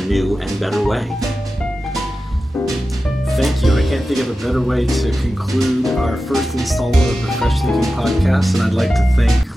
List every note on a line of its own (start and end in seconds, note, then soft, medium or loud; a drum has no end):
0.10 0.45 G1 medium
0.10 0.32 A#3 soft
0.10 0.32 D4 soft
0.10 0.32 F4 soft
0.10 0.32 G4 soft
0.10 brush sweep soft
0.10 kick soft
0.47 0.82 G#1 medium
0.47 snare medium
0.47 hi-hat pedal soft
0.71 0.85 G#5 medium
0.71 snare soft
0.84 1.18 A#1 medium
0.84 0.91 A#5 medium
0.84 brush sweep soft
0.84 kick soft
1.10 1.21 G5 medium
1.21 1.56 G#1 medium
1.21 1.57 D5 medium
1.21 snare medium
1.21 hi-hat pedal soft
1.45 snare soft
1.57 2.27 G1 medium
1.57 1.83 F5 medium
1.57 brush sweep soft
1.57 kick soft
1.84 1.95 G5 medium
1.94 2.29 B5 medium
1.94 snare medium
1.94 hi-hat pedal medium
2.31 2.66 D2 medium
2.31 brush sweep soft
2.31 kick soft
2.54 2.67 B3 medium
2.54 2.67 D4 medium
2.54 2.67 F4 medium
2.54 2.67 G4 medium
2.67 3.02 B1 medium
2.67 snare medium
2.67 hi-hat pedal medium
2.92 snare soft
3.05 3.75 C2 medium
3.05 3.29 D5 medium
3.05 brush sweep soft
3.05 kick soft
3.27 3.65 D#5 medium
3.27 snare soft
3.41 snare medium
3.41 hi-hat pedal soft
3.63 4.12 A#3 medium
3.63 4.12 D4 medium
3.63 4.13 D#4 medium
3.63 4.13 G4 medium
3.63 5.57 C5 medium
3.63 kick medium
3.63 ride medium
3.78 4.48 D#2 medium
3.78 brush sweep soft
4.15 snare soft
4.15 hi-hat pedal medium
4.38 snare soft
4.51 5.21 C2 medium
4.51 brush sweep soft
4.51 kick soft
4.88 5.09 A#3 soft
4.88 5.09 D4 soft
4.88 5.09 D#4 soft
4.88 5.09 G4 medium
4.88 snare medium
4.88 hi-hat pedal medium
5.12 snare soft
5.24 5.59 G2 medium
5.24 brush sweep soft
5.24 kick soft
5.48 snare soft
5.60 5.96 D2 medium
5.60 snare soft
5.60 hi-hat pedal medium
5.84 6.32 D#3 medium
5.84 6.32 A#3 medium
5.84 6.32 C4 medium
5.84 6.32 F4 medium
5.84 6.33 G4 medium
5.84 5.98 D#5 medium
5.84 snare soft
5.97 6.67 D#2 medium
5.97 6.35 F5 medium
5.97 brush sweep soft
5.97 kick soft
6.34 6.72 G5 medium
6.34 snare medium
6.34 hi-hat pedal medium
6.57 snare soft
6.70 7.05 A#1 medium
6.70 6.92 D#5 medium
6.70 brush sweep soft
6.70 kick soft
6.93 7.07 A#3 medium
6.93 7.07 C4 medium
6.93 7.07 F4 medium
6.93 7.07 G4 medium
6.93 7.28 F5 medium
6.93 kick medium
6.93 crash medium
7.07 7.42 A#1 medium
7.07 hi-hat pedal soft
7.28 7.44 G5 medium
7.28 snare soft
7.42 8.14 C#2 medium
7.42 7.56 A#5 loud
7.42 brush sweep soft
7.42 kick soft
7.61 7.69 G5 medium
7.67 7.80 G#3 medium
7.67 7.80 B3 medium
7.67 7.81 D#4 medium
7.67 7.80 E4 medium
7.67 8.38 G#5 medium
7.82 snare medium
7.82 hi-hat pedal medium
8.04 8.16 G#3 medium
8.04 8.16 A#3 medium
8.04 8.16 D#4 medium
8.04 8.17 E4 medium
8.04 snare soft
8.18 8.88 F#2 medium
8.18 brush sweep soft
8.18 kick soft
8.41 snare soft
8.54 snare medium
8.54 hi-hat pedal soft
8.78 8.91 D#5 medium
8.78 snare soft
8.90 9.43 B1 medium
8.90 9.25 F5 medium
8.90 brush sweep soft
8.90 kick soft
9.27 9.43 F#5 medium
9.27 snare medium
9.27 hi-hat pedal soft